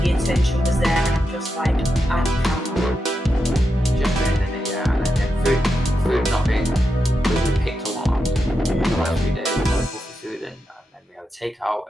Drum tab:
CC |----------------|----------------|----------------|----------------|
HH |--xx--x---x---o-|--xx--x---x---o-|--xx--x---x---o-|--xx--x---x---o-|
CP |--------x-------|--------x-------|--------x-------|--------x-------|
SD |---o----o-------|---o----o--o----|---o----o-------|---o----o-------|
BD |o--o-------o----|o--o------------|o--o-------o----|o--o------------|

CC |----------------|----------------|x---------------|
HH |--xx--x---x---o-|--xx--x---x---o-|----------------|
CP |--------x-------|--------x-------|----------------|
SD |---o----o-------|---o----o--o----|----------------|
BD |o--o-------o----|o--o------------|o---------------|